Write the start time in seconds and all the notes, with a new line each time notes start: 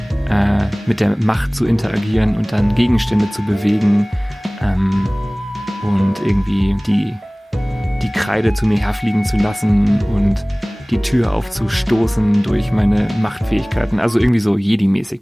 Already playing: D#5
0.10 C#2 B3 D#4 E4 C#5, kick, ride, maracas
0.28 high conga, maracas
0.41 maracas
0.59 snare, ride, maracas
0.72 snare, hi-hat pedal, ride, maracas
0.90 high conga, maracas
1.03 low conga, maracas
1.21 ride, maracas
1.34 F#1, kick, ride, high conga, maracas
1.51 maracas
1.65 A#1 G3 E4 F#4 A#4, maracas
1.82 ride, high conga, maracas
1.96 snare, hi-hat pedal, ride, maracas
2.13 F#5, kick, maracas
2.27 E5, low conga, maracas
2.44 C#5, snare, ride, maracas
2.57 B1 A3 D4 F#4 B4 A5, kick, ride, maracas
2.75 high conga, maracas
2.89 kick, maracas
3.07 snare, ride, maracas
3.19 snare, hi-hat pedal, ride, maracas
3.37 high conga, maracas
3.50 A3 D4 F#4 A4 F#5, low conga, maracas
3.68 ride, maracas
3.81 ride, high conga, maracas
3.99 maracas
4.13 kick, maracas
4.30 ride, high conga, maracas
4.43 snare, hi-hat pedal, ride, maracas
4.61 kick, maracas
4.75 B5, low conga, maracas
4.92 A1, snare, ride, maracas
5.05 B1 A3 D4 F#4 B4, kick, ride, maracas
5.23 high conga, maracas
5.36 maracas
5.55 snare, ride, maracas
5.67 snare, hi-hat pedal, ride, maracas
5.85 high conga, maracas
5.98 A3 D4 F#4 B4, low conga, maracas
6.16 ride, maracas
6.29 kick, ride, high conga, maracas
6.46 maracas
6.60 E2 A5, kick, maracas
6.77 ride, high conga, maracas
6.91 F#5
7.22 E5
7.52 B1 G#3 C#4 D#4 B4 F#5, kick, ride, maracas
7.70 high conga, maracas
7.84 kick, maracas
8.02 ride, maracas
8.15 snare, hi-hat pedal, ride, maracas
8.33 high conga, maracas
8.46 G#5, kick, low conga, maracas
8.64 ride, maracas
8.76 F#5, kick, ride, maracas
8.94 maracas
9.08 maracas
9.25 kick, ride, high conga, maracas
9.38 snare, hi-hat pedal, ride, maracas
9.55 maracas
9.69 kick, low conga, maracas
9.86 F1 E5, snare, ride, maracas
10.00 F#1 G3 E4 F#4 A#4, kick, ride, maracas
10.17 high conga, maracas
10.31 kick, maracas
10.49 ride, maracas
10.61 snare, hi-hat pedal, ride, maracas
10.80 high conga, maracas
10.92 G3 E4 F#4 A#4, kick, low conga, maracas
11.11 ride, maracas
11.24 kick, ride, maracas
11.41 F#3, maracas
11.55 B1 G3, maracas
11.72 F#3, kick, ride, high conga, maracas
11.85 G3, snare, hi-hat pedal, ride, maracas
12.03 A#3, kick, maracas
12.17 low conga, maracas
12.34 snare, ride, maracas
12.47 B1 A3 D4 E4 C#5 F#5, kick, ride, maracas
12.65 high conga, maracas
12.78 kick, maracas
12.96 ride, maracas
13.09 snare, hi-hat pedal, ride, maracas
13.27 high conga, maracas
13.40 A3 D4 E4 C#5 G5, kick, low conga, maracas
13.59 A5, ride, maracas
13.71 A5, kick, ride, maracas
13.89 maracas
14.03 C#6, maracas
14.20 kick, ride, high conga, maracas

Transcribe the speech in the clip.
äh, mit der Macht zu interagieren und dann Gegenstände zu bewegen ähm, und irgendwie die, die Kreide zu mir herfliegen zu lassen und die Tür aufzustoßen durch meine Machtfähigkeiten. Also irgendwie so Jedi-mäßig.